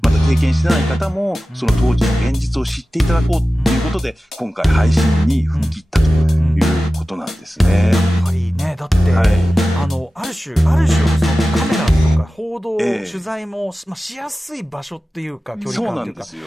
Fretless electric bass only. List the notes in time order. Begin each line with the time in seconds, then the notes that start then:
0.04 D#2
1.68 A#1
3.00 A#1
4.65 D#2
5.96 D#2
7.60 F2
8.92 F2
10.56 D#2
11.88 D#2